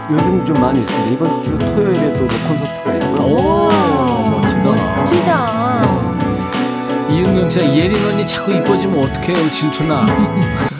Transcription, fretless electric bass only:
0.20 B1
1.46 D2
1.61 E1
2.15 G#1
2.32 E1
3.02 F#1
4.28 G#1
4.43 A1
4.98 C#2
5.14 A1
5.85 B1
7.11 D2
7.25 E1
7.80 G#1
7.96 E1
8.67 F#1
9.92 G#1
10.08 A1
10.63 C#2

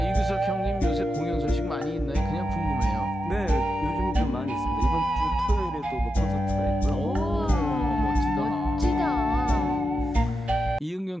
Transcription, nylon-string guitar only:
Already playing: A#2
0.81 D4 F4 A#4
1.47 D4 F4 A#4
2.15 G2
3.49 D4 G4 A#4
4.15 G3 A#3 D4
4.82 E2
6.16 G2
7.49 D3
8.82 D4 F#4 A4
9.49 D4 F#4 A4
10.15 A#2

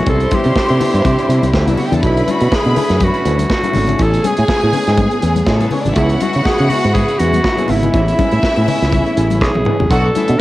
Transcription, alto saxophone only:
0.09 A4
0.35 G4
2.06 E4
2.30 F#4
2.54 G#4
3.04 F#4
3.53 F#4
4.02 A4
4.27 G#4
5.97 E4
6.22 F#4
6.46 G#4
6.69 F#4
6.94 G#4
7.19 F#4
7.70 E4
9.44 G#4
9.91 A4

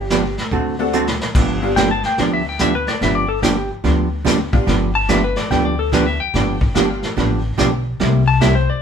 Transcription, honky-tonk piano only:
0.79 A3 C4 D4 F#4 A4
1.62 G3 B3 D4 F4 G4
4.52 G3 B3 D4 F4 G4
6.75 G3 B3 D4 F4 G4

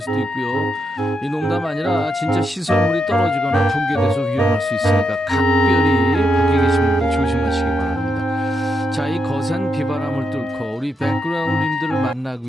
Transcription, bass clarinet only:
0.07 G#2
0.53 G#2
0.98 G#2
1.42 G#2
1.86 G#2
2.28 G#2
2.70 G2
3.11 G2
3.52 G2
3.95 G2
4.38 G2
4.84 G2
5.29 F#2
6.15 F2
7.01 D#2
7.95 G#2
11.02 G#2
11.46 G#2
11.91 G#2

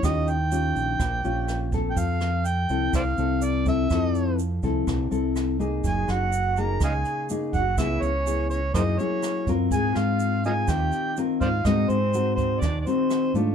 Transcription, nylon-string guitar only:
0.04 D#3 C#4 F4 G4
0.52 C#4 F4 G4
1.01 A#2
1.24 C#4 F4 G4
1.73 C4 A4
1.97 F3
2.70 C4 E4 A4
2.94 C3
3.18 C4 E4 A4
3.66 C4 E4 A4
3.91 F3 C4 E4 A4
4.63 C4 E4 A4
4.87 C3
5.11 C4 E4 A4
5.59 A#3 D#4 G#4
5.85 F#3
6.58 A#3 D#4 G#4
6.82 C#3
7.30 A#3 D#4 G#4
7.79 C#3 B3 E4 G#4
8.27 B3 E4 G#4
8.76 F#3 A#3 E4 G#4
9.00 A#3 E4 G#4
9.48 C4 F4 A#4
9.73 G#3
10.45 C4 F4 A#4
10.69 D#3
11.18 C4 F4 A#4
11.66 G#3 C4 F#4 A#4
12.14 C4 F#4 A#4
12.63 D#3
12.87 C4 F#4 A#4
13.35 A3 D4 F4

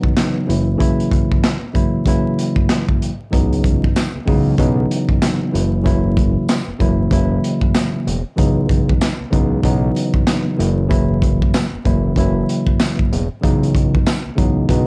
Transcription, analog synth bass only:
0.49 F#1
3.33 C#2
4.15 C#2
4.28 C#2
4.58 B1
5.55 F#1
6.68 F#1
6.81 F#1
7.11 F#1
8.07 E1
8.38 C#2
9.21 C#2
9.33 C#2
9.64 B1
10.59 F#1
11.73 F#1
11.86 F#1
12.16 F#1
13.12 E1
13.44 C#2
14.26 C#2
14.38 C#2
14.69 B1

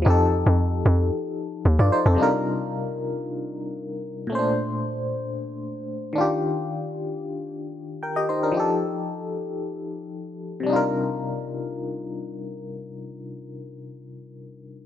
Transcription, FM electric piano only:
0.02 F3 D#4
0.07 G4 A4
1.79 F4 D5
1.92 D#4 C5
2.06 C4 A4
2.15 C3 G3 D4
2.20 D#4 F4 A#4
4.27 A#2 A3
4.32 C#4 C5
4.39 D4
6.13 D#3 D4
6.18 F4 G4
8.03 A#4 G5
8.16 G4 D#5
8.29 D#4 C5
8.43 D4 A#4
8.52 F3 D#4
8.57 G4 A4
10.60 C3 G3
10.67 D4 D#4
10.73 F4 A#4

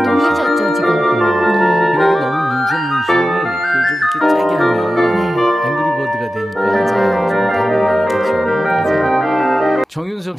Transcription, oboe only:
0.05 A#4
0.23 A#4
0.44 A#4
0.63 A#4
0.83 A#4
1.03 A#4
1.22 A#4
1.42 A#4
1.61 A#4
1.80 A#4
1.99 A#4
3.09 A4
4.20 A#4
4.60 A#4
4.96 A4
5.37 D5
6.56 A#4
6.75 G4
6.94 A#4
7.13 G4
7.31 A#4
7.51 G4
7.69 G4
7.88 A#4
8.07 G4
8.25 A#4
8.45 G4
8.65 A#4
8.85 G4
9.02 D#4
9.22 G4
9.41 D#4
9.60 G4
9.77 D#4

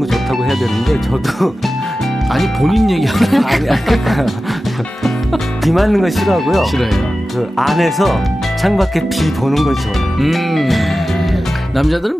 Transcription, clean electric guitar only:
0.10 E3 B3 D4 G4
0.31 muted clean electric guitar stroke
0.48 muted clean electric guitar stroke
0.68 B3 D4 G4
0.85 E3 A#3 C4 G4
1.07 muted clean electric guitar stroke
1.25 muted clean electric guitar stroke
1.62 muted clean electric guitar stroke
1.82 A#3 C4 G4
2.00 E3 A#3 C4 G4
2.21 muted clean electric guitar stroke
2.37 E3 A#3 C4 G4
2.58 muted clean electric guitar stroke
2.96 muted clean electric guitar stroke
3.13 E3 A#3 C4 G4
3.34 muted clean electric guitar stroke
3.51 muted clean electric guitar stroke
3.72 A#3 C4 G4
3.89 D#3 A3 C4 F#4
4.10 muted clean electric guitar stroke
4.27 muted clean electric guitar stroke
4.65 muted clean electric guitar stroke
4.85 A3 C4 F#4
5.02 D#3 A3 C4 F#4
5.24 muted clean electric guitar stroke
5.40 D#3 A3 C4 F#4
5.61 muted clean electric guitar stroke
5.99 muted clean electric guitar stroke
6.15 D#3 A3 C4 F#4
6.37 muted clean electric guitar stroke
6.54 muted clean electric guitar stroke
6.75 A3 C4 F#4
6.91 E3 B3 D4 G4
7.12 muted clean electric guitar stroke
7.29 muted clean electric guitar stroke
7.67 muted clean electric guitar stroke
7.87 B3 D4 G4
8.04 E3 B3 D4 G4
8.26 muted clean electric guitar stroke
8.42 E3 A3 C4 G4
8.63 muted clean electric guitar stroke
9.01 muted clean electric guitar stroke
9.17 E3 A3 C4 G4
9.39 muted clean electric guitar stroke
9.56 muted clean electric guitar stroke
9.77 A3 C4 G4
9.94 B3 D4 G4
10.15 muted clean electric guitar stroke
10.32 muted clean electric guitar stroke
10.69 muted clean electric guitar stroke
10.90 D4 G4
11.07 B3 D4 G4
11.29 muted clean electric guitar stroke
11.45 F#3 C4 D#4 A4
11.67 muted clean electric guitar stroke

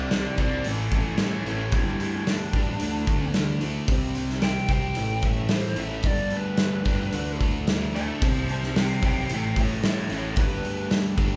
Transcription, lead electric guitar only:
Already playing: A4 D5
0.13 A4 D5
0.40 A4 D5
0.68 C#4 A4
0.95 C#4 A4
1.22 C#4 A4
1.49 E4 G4
1.76 E4 G4
2.01 E4 G4
2.29 D4
4.44 G5
4.71 G5
5.26 E5
5.53 C5
5.80 E5
6.07 D5
6.37 B4
7.95 E5 A5
8.22 C5 A5
8.51 C5 A5
8.79 E5 G5
9.07 E5 G5
9.35 E5 G5
9.61 C#5 E5
9.90 C#5 E5
10.15 C#5 E5
10.41 B4

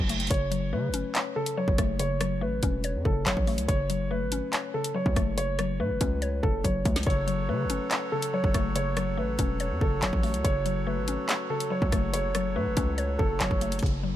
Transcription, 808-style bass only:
0.00 F#1
0.31 F#1
0.73 C#3
0.89 F#1
1.68 F#1
1.78 F#1
2.42 A1
2.63 E1
2.95 F#2
3.05 F#1
3.26 F#1
3.37 A1
3.58 C#2
3.69 F#1
4.21 G#1
5.06 C#2
5.17 F#1
5.80 A2
5.90 F#1
6.01 C#2
6.43 F#1
6.64 F#1
6.85 C#2
7.07 F#1
7.49 C#3
7.65 F#1
8.44 F#1
8.55 F#1
9.18 A1
9.39 E1
9.71 F#2
9.81 F#1
10.02 F#1
10.13 A1
10.34 C#2
10.45 F#1
10.97 G#1
11.82 C#2
11.93 F#1
12.56 A2
12.66 F#1
12.77 C#2
13.19 F#1
13.40 F#1
13.51 F#1
13.83 F#1

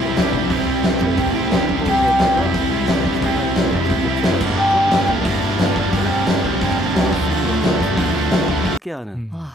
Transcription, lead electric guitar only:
Already playing: E4 E5
0.16 D4 D5
0.51 C4 C5
1.02 C4 C5
1.88 G4 G5
2.38 E4 E5
2.90 D4 D5
3.23 C4 C5
3.72 E4 E5
4.57 G4 G5
5.09 E4 E5
5.61 D4 D5
5.94 C4 C5
6.45 C4 C5
7.30 F4 F5
7.81 D4 D5
7.97 F4 F5
8.48 E4 E5
8.65 F4 F5

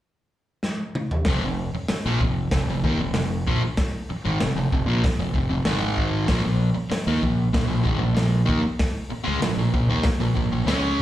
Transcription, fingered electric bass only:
1.27 F1
1.42 F1
1.75 muted fingered electric bass stroke
1.90 muted fingered electric bass stroke
2.06 A#1
2.20 F1
2.52 F1
2.67 F1
2.84 D#2
2.98 F1
3.15 F1
3.47 A#1
3.63 muted fingered electric bass stroke
4.11 muted fingered electric bass stroke
4.26 G#1
4.41 F1
4.56 F1
4.73 F1
4.86 A#1
5.04 muted fingered electric bass stroke
5.19 F1
5.35 F1
5.50 F1
5.66 G#1
6.28 A#1
6.46 A#1
6.77 muted fingered electric bass stroke
6.92 muted fingered electric bass stroke
7.07 D#2
7.24 A#1
7.54 A#1
7.70 A#1
7.86 G#1
8.00 A#1
8.17 A#1
8.49 D#2
8.66 muted fingered electric bass stroke
9.13 muted fingered electric bass stroke
9.28 C#2
9.43 A#1
9.57 A#1
9.74 A#1
9.88 D#2
10.05 muted fingered electric bass stroke
10.20 A#1
10.37 A#1
10.51 A#1
10.66 C#2

